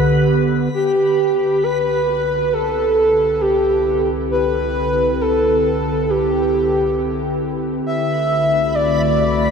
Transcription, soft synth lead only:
0.74 1.65 G4 medium
1.63 2.55 B4 loud
2.53 3.43 A4 medium
3.41 4.09 G4 medium
4.31 5.23 B4 loud
5.21 6.12 A4 medium
6.10 7.42 G4 medium
7.86 8.76 E5 loud
8.75 9.51 D5 medium

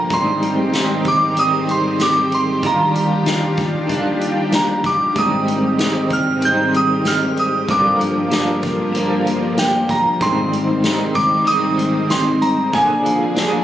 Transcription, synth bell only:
0.00 0.12 A#5 medium
0.14 1.09 C6 medium
1.08 1.36 D6 medium
1.39 1.71 D#6 loud
1.71 2.02 C6 medium
2.02 2.31 D6 medium
2.35 2.65 C6 medium
2.66 3.55 A#5 medium
4.55 4.86 A#5 medium
4.86 5.18 D6 medium
5.18 6.15 D#6 medium
6.13 6.44 F6 medium
6.45 6.76 G6 loud
6.77 7.08 D#6 medium
7.08 7.39 F6 medium
7.40 7.71 D#6 medium
7.71 8.60 D6 medium
9.59 9.91 G5 medium
9.91 10.22 A#5 medium
10.22 11.19 C6 loud
11.15 11.48 D6 medium
11.47 12.12 D#6 loud
12.11 12.43 C6 medium
12.42 12.74 A#5 medium
12.75 13.63 G#5 medium

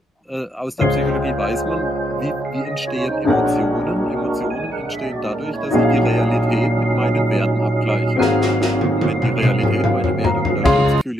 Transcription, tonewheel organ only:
0.81 3.23 G#3 soft
0.81 3.24 C#4 soft
0.81 2.42 F4 soft
0.81 2.42 C5 medium
2.45 2.65 G#4 soft
2.45 2.65 F5 soft
2.65 2.85 D#5 soft
2.87 3.06 F4 soft
2.87 3.06 C#5 soft
3.08 3.46 D#4 soft
3.08 3.46 C5 soft
3.28 5.70 G#3 medium
3.28 4.49 D4 soft
3.28 4.48 F#4 soft
3.28 4.49 A#4 medium
4.50 4.70 G#5 soft
4.72 4.91 A#4 soft
4.72 4.91 F#5 soft
4.93 5.12 G#4 soft
4.93 5.12 E5 soft
5.12 5.32 F#4 soft
5.12 5.32 D5 soft
5.33 5.53 D4 soft
5.33 5.52 A#4 soft
5.53 5.92 E4 soft
5.53 5.92 C#5 soft
5.74 8.16 A#2 medium
5.74 8.16 F#3 soft
5.74 8.16 C#4 soft
5.74 8.16 D#4 medium
5.74 8.16 G#4 medium
5.74 8.16 F5 soft
8.19 10.62 F#3 medium
8.19 10.62 A#3 soft
8.19 8.26 B3 soft
8.19 10.62 G#4 medium
8.19 10.62 F5 soft
8.26 10.65 C4 soft
10.65 11.01 C#3 soft
10.65 11.01 G#3 medium
10.65 11.01 F4 soft
10.65 11.01 G#4 medium

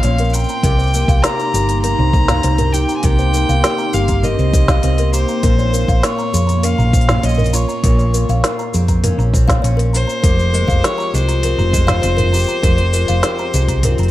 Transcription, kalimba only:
0.04 0.18 C#5 loud
0.20 0.28 A#4 loud
0.35 0.48 A#5 medium
0.50 0.58 A#5 medium
0.64 0.78 A#4 medium
0.78 0.93 C5 medium
0.95 1.03 A#4 medium
1.09 1.23 F5 loud
1.25 1.39 A#4 medium
1.40 1.54 A#5 loud
1.55 1.63 G4 medium
1.70 1.78 A#5 medium
1.84 1.98 A#4 medium
2.00 2.13 C5 medium
2.14 2.28 C5 medium
2.29 2.44 F5 loud
2.44 2.58 C5 loud
2.58 2.67 A#4 loud
2.74 2.88 A#5 medium
2.89 2.98 A#5 medium
3.05 3.19 A#4 medium
3.19 3.33 C5 medium
3.34 3.43 A#4 medium
3.49 3.63 F5 loud
3.64 3.78 A#4 medium
3.78 3.93 A#5 loud
3.94 4.03 G4 medium
4.09 4.18 A#5 medium
4.24 4.38 A#4 medium
4.40 4.53 C5 medium
4.54 4.69 C5 medium
4.69 4.83 F5 loud
4.84 4.98 C5 loud
4.99 5.08 A#4 loud
5.13 5.27 A#5 medium
5.29 5.37 A#5 medium
5.44 5.58 A#4 medium
5.59 5.73 C#5 medium
5.73 5.82 A#4 medium
5.89 6.03 F5 loud
6.04 6.18 A#4 medium
6.19 6.33 A#5 loud
6.33 6.42 G#4 medium
6.47 6.57 A#5 medium
6.63 6.78 A#4 medium
6.78 6.87 A#5 medium
6.94 7.09 C5 medium
7.09 7.24 F5 loud
7.23 7.38 C#5 medium
7.38 7.47 A#4 loud
7.53 7.67 A#5 medium
7.69 7.77 A#5 medium
7.85 7.99 A#4 medium
7.99 8.13 C#5 medium
8.14 8.23 A#4 medium
8.30 8.44 F5 loud
8.44 8.58 A#4 medium
8.59 8.73 A#5 loud
8.74 8.83 G#4 medium
8.89 8.97 A#5 medium
9.04 9.18 A#4 medium
9.19 9.28 A#5 medium
9.33 9.48 C5 medium
9.48 9.63 F5 loud
9.62 9.77 C#5 loud
9.77 9.87 A#4 loud
9.93 10.06 A#5 medium
10.07 10.17 A#5 medium
10.23 10.38 A#4 medium
10.39 10.53 C5 medium
10.54 10.62 A#4 medium
10.68 10.83 F5 loud
10.84 10.98 A#4 medium
10.98 11.13 A#5 loud
11.14 11.23 G#4 medium
11.28 11.37 A#5 medium
11.44 11.59 A#4 medium
11.59 11.67 A#5 medium
11.72 11.87 C5 medium
11.87 12.02 F5 loud
12.02 12.17 C5 loud
12.17 12.27 A#4 loud
12.33 12.47 A#5 medium
12.48 12.57 A#5 medium
12.62 12.78 A#4 medium
12.77 12.93 C5 medium
12.93 13.02 A#4 medium
13.08 13.23 F5 loud
13.24 13.38 A#4 medium
13.39 13.53 A#5 loud
13.55 13.63 G#4 medium
13.69 13.77 A#5 medium
13.84 13.99 A#4 medium
14.00 14.08 A#5 medium

